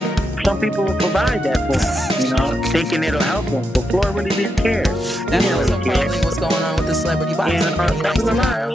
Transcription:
Already playing: D#3 F#3 A#3 D#4 F4 F#4 A#4 D#5
0.05 A#3, closed hi-hat
0.17 C2 G#3, kick, open hi-hat
0.33 closed hi-hat
0.44 C#2 C#3 G#3 C#4 D#4 C#5 D#5, kick, closed hi-hat
0.60 closed hi-hat
0.72 muted clean electric guitar stroke, closed hi-hat
0.87 D#2 G#3, closed hi-hat
1.00 snare, tambourine
1.15 C#2, closed hi-hat
1.27 C#3 G#3 F#5, kick, closed hi-hat
1.43 closed hi-hat
1.54 C#2 A#3 F5, kick, closed hi-hat
1.70 closed hi-hat
1.82 D#2, muted clean electric guitar stroke, kick, closed hi-hat
1.97 D#4, closed hi-hat
2.10 D#5, muted clean electric guitar stroke, snare, tambourine
2.25 closed hi-hat
2.36 A#1 A#2 F3 A#3 C#4 F4 C#5 F5 A#5, kick, open hi-hat
2.52 A#3, closed hi-hat
2.64 A#1 A#3, closed hi-hat
2.80 closed hi-hat
2.92 muted clean electric guitar stroke, closed hi-hat
3.07 C#2 G#3, closed hi-hat
3.20 snare, tambourine
3.35 A#1, closed hi-hat
3.47 A#2 G#3, closed hi-hat
3.63 closed hi-hat
3.75 A#1, kick, closed hi-hat
3.90 A#3, closed hi-hat
4.03 D#2, muted clean electric guitar stroke, kick, closed hi-hat
4.17 C#4, closed hi-hat
4.30 muted clean electric guitar stroke, snare, tambourine
4.45 A#3, closed hi-hat
4.57 F1 G#3 A#3 C#4 F4 D#5, kick, open hi-hat
4.73 closed hi-hat
4.84 F#1 F#3 A#3 F4 F#4 A#4 C#5, kick, closed hi-hat
5.00 closed hi-hat
5.13 muted clean electric guitar stroke, closed hi-hat
5.28 G#1 G#3, closed hi-hat
5.40 G#4, snare, tambourine
5.55 F#1, closed hi-hat
5.67 F#2 G#3 C#5, kick, closed hi-hat
5.83 closed hi-hat
5.95 G#1 A#3, kick, closed hi-hat
6.10 closed hi-hat
6.23 A#1, muted clean electric guitar stroke, kick, closed hi-hat
6.38 D#4, closed hi-hat
6.50 C#5, muted clean electric guitar stroke, snare, tambourine
6.65 closed hi-hat
6.77 D#2 D#3 A#3 C#4 D#4 F#4 D#5, kick, open hi-hat
6.93 D#4, closed hi-hat
7.05 D#2 D#4, closed hi-hat
7.20 closed hi-hat
7.33 F5, muted clean electric guitar stroke, closed hi-hat
7.48 F2 G#3, closed hi-hat
7.61 D#5, snare, tambourine
7.76 D#2, closed hi-hat
7.88 D#3 G#3 A#4, kick, closed hi-hat
8.04 closed hi-hat
8.14 A#1 A#2 C#3 A#3 C#4 F4 A#4 C5, kick, closed hi-hat
8.23 C5
8.31 C#2 F3 A#3 C#4 C5, closed hi-hat
8.43 C2, muted clean electric guitar stroke, kick, closed hi-hat

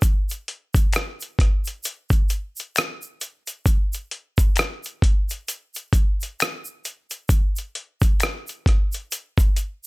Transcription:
0.02 kick, closed hi-hat, shaker
0.29 closed hi-hat, shaker
0.48 closed hi-hat
0.74 kick, closed hi-hat, shaker
0.93 finger snap, cross-stick, closed hi-hat, shaker
1.20 closed hi-hat, shaker
1.39 kick, cross-stick, closed hi-hat
1.65 closed hi-hat, shaker
1.84 closed hi-hat, shaker
2.10 kick, closed hi-hat, shaker
2.29 closed hi-hat, shaker
2.56 closed hi-hat, shaker
2.76 finger snap, cross-stick, closed hi-hat, shaker
3.02 shaker
3.21 closed hi-hat, shaker
3.47 closed hi-hat, shaker
3.66 kick, closed hi-hat, shaker
3.93 closed hi-hat, shaker
4.11 closed hi-hat
4.38 kick, closed hi-hat, shaker
4.56 finger snap, cross-stick, closed hi-hat, shaker
4.84 closed hi-hat, shaker
5.02 kick, closed hi-hat
5.29 closed hi-hat, shaker
5.48 closed hi-hat, shaker
5.75 closed hi-hat, shaker
5.93 kick, closed hi-hat, shaker
6.21 closed hi-hat, shaker
6.40 finger snap, cross-stick, closed hi-hat, shaker
6.65 shaker
6.85 closed hi-hat, shaker
7.11 closed hi-hat, shaker
7.29 kick, closed hi-hat, shaker
7.56 closed hi-hat, shaker
7.75 closed hi-hat
8.01 kick, closed hi-hat, shaker
8.20 finger snap, cross-stick, closed hi-hat, shaker
8.47 closed hi-hat, shaker
8.66 kick, cross-stick, closed hi-hat
8.92 closed hi-hat, shaker
9.12 closed hi-hat, shaker
9.38 kick, closed hi-hat, shaker
9.56 closed hi-hat, shaker

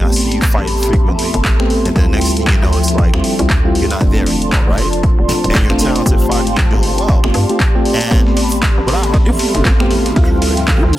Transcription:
Already playing: A1 A3 B3 C4 G4 A4 A5 B5 C6
0.16 open hi-hat
0.23 E5
0.32 closed hi-hat
0.42 kick, clap, closed hi-hat
0.57 A1
0.67 open hi-hat
0.83 closed hi-hat
0.93 kick, closed hi-hat
1.08 A1
1.19 open hi-hat
1.34 G1, closed hi-hat
1.44 A1, kick, clap, closed hi-hat
1.60 A3 B3 C4 G4, finger snap
1.70 open hi-hat
1.85 closed hi-hat
1.95 D2 F3 G3 C4 D4 E4 F4 E5 G5, kick, closed hi-hat
2.21 open hi-hat
2.37 closed hi-hat
2.47 kick, clap, closed hi-hat
2.62 D2
2.73 open hi-hat
2.88 closed hi-hat
2.98 kick, closed hi-hat
3.13 D2 G3 C4 E4 F4, finger snap
3.24 open hi-hat
3.39 C2 G3 C4 E4 F4, closed hi-hat
3.50 D2, kick, clap, closed hi-hat
3.65 G3 C4 E4 F4
3.75 open hi-hat
3.90 closed hi-hat
4.00 F1 A3 C4 D4 F4 D5 A5 C6, kick, closed hi-hat
4.26 open hi-hat
4.32 C5
4.42 closed hi-hat
4.52 kick, clap, closed hi-hat
4.67 F1
4.78 open hi-hat
4.93 G5 A5, closed hi-hat
5.03 kick, closed hi-hat
5.19 F1
5.29 open hi-hat
5.44 D1, closed hi-hat
5.55 F1, kick, clap, closed hi-hat
5.70 A3 C4 D4 F4, finger snap
5.80 open hi-hat
5.96 closed hi-hat
6.06 G1 A3 C4 F4 G4 F5, kick, closed hi-hat
6.31 D5, open hi-hat
6.47 closed hi-hat
6.57 kick, clap, closed hi-hat
6.73 G1
6.83 open hi-hat
6.98 closed hi-hat
7.08 kick, closed hi-hat
7.24 G1 A3 C4 F4 G4, finger snap
7.34 G2, open hi-hat
7.49 A3 C4 F4 G4, closed hi-hat
7.60 kick, clap, closed hi-hat
7.75 A3 C4 F4 G4
7.85 open hi-hat
8.01 closed hi-hat
8.11 A1 A3 B3 C4 G4 A4 B5 C6, kick, closed hi-hat, ride
8.26 snare
8.37 open hi-hat, ride
8.49 E5, closed hi-hat
8.62 kick, snare, clap, closed hi-hat, ride
8.78 A1
8.88 open hi-hat, ride
9.03 closed hi-hat, ride
9.14 kick, closed hi-hat, ride
9.29 A1
9.39 open hi-hat, ride
9.55 G1, snare, closed hi-hat
9.65 A1, kick, snare, clap, closed hi-hat, ride
9.80 A3 B3 C4 G4, finger snap, snare
9.91 snare, open hi-hat, ride
10.06 snare, closed hi-hat
10.16 D2 F3 G3 C4 D4 E4 F4 E5 G5, kick, closed hi-hat, ride
10.42 open hi-hat, ride
10.57 snare, closed hi-hat
10.67 kick, snare, clap, closed hi-hat, ride
10.83 D2

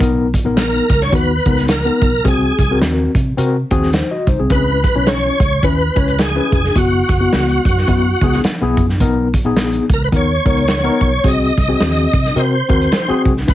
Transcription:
0.00 B1 B3 D#4 A#4, kick, closed hi-hat
0.34 kick, closed hi-hat
0.45 A#1 B3 D#4 A#4
0.57 A#4, snare, closed hi-hat
0.90 C#2, kick, closed hi-hat
1.01 C#5, snare
1.12 D#2 B3 D#4 F#4 B4, kick, closed hi-hat
1.46 C#2 B3 D#4 A#4, kick, closed hi-hat
1.58 snare, closed hi-hat
1.68 A#4, snare, closed hi-hat
1.85 B3 D#4 A#4
2.02 B1, kick, closed hi-hat
2.24 C2 C4 F#4 G#4, kick, closed hi-hat
2.59 C2, kick, closed hi-hat
2.71 C4 F#4 A#4
2.81 D#2, snare, closed hi-hat
3.15 C3, kick, closed hi-hat
3.37 C3 C4 F#4 A#4, closed hi-hat
3.71 D#2 C4 F#4 G#4, kick, closed hi-hat
3.83 snare
3.93 D#4 C5, snare, closed hi-hat
4.11 F#4 D#5
4.27 C2 D#4 C5, kick, closed hi-hat
4.40 C2 C4 G#4
4.50 C#2 C#4 E4 B4, kick, closed hi-hat
4.84 kick, closed hi-hat
4.95 B1 C#4 E4 C#5
5.07 C#5, snare, closed hi-hat
5.40 C#2, kick, closed hi-hat
5.63 D#2 C#4 E4 B4, kick, closed hi-hat
5.96 C#2 C#4 E4 C#5, kick, closed hi-hat
6.08 closed hi-hat
6.18 G#4, snare, closed hi-hat
6.35 C#4 E4 B4
6.52 F1, kick, closed hi-hat
6.64 snare
6.75 F#1 B3 E4 F#4, kick, closed hi-hat
7.09 F#1, kick, closed hi-hat
7.20 B3 E4 F#4
7.33 C#2, snare, closed hi-hat
7.49 closed hi-hat
7.65 F#2, kick, closed hi-hat
7.77 snare
7.88 F#2 B3 E4 F#4, kick, closed hi-hat
8.21 C#2 B3 E4 G#4, kick, closed hi-hat
8.33 snare, closed hi-hat
8.44 muted fingered electric bass stroke, snare, closed hi-hat
8.61 B1 B3 E4 G#4
8.77 F#2, kick, closed hi-hat
8.89 snare
9.00 B1 B3 D#4 A#4, kick, closed hi-hat
9.34 kick, closed hi-hat
9.45 A#1 B3 D#4 G#4
9.57 snare, closed hi-hat
9.73 closed hi-hat
9.90 C#2 A#4, kick, closed hi-hat
10.04 B4
10.12 D#2 B3 D#4 A#4, kick, closed hi-hat
10.16 C#5
10.45 C#2 B3 D#4 A#4, kick, closed hi-hat
10.57 closed hi-hat
10.68 snare, closed hi-hat
10.83 B3 D#4 A#4
11.01 B1, kick, closed hi-hat
11.24 C2 C4 F#4 G#4 D#5, kick, closed hi-hat
11.57 C2, kick, closed hi-hat
11.68 C4 F#4 G#4
11.80 D#2, snare, closed hi-hat
11.97 closed hi-hat
12.13 C3, kick, closed hi-hat
12.25 snare
12.36 C3 C4 F#4 A#4 C5, closed hi-hat
12.69 D#2 C4 F#4 A#4, kick, closed hi-hat
12.81 closed hi-hat
12.92 snare, closed hi-hat
13.08 C4 F#4 G#4, muted fingered electric bass stroke
13.25 C2, kick, closed hi-hat
13.37 snare
13.47 C#2 C#4 E4 B4, kick, closed hi-hat

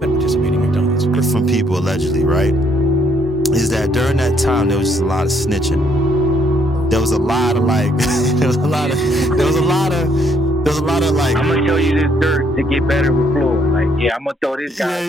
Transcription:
Already playing: F#4
0.05 G2 D3 B3
1.81 D2 C#3 E4 F#4
3.57 E2 B2 D4 G4
5.34 D2 C#3 E4 F#4
7.11 G2 D3 B3 F#4
8.87 D2 C#3 E4
10.63 E2 B2 D4 G4
12.40 D2 C#3 E4 F#4

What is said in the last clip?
At participating McDonald's. from people allegedly, right? Is that during that time there was just a lot of snitching. Oh. There was a lot of like, there was a lot of, there was a lot of, there was a lot of like. I'm gonna tell you this dirt to get better with Floyd. Like, yeah, I'm gonna throw this guy Yeah, yeah.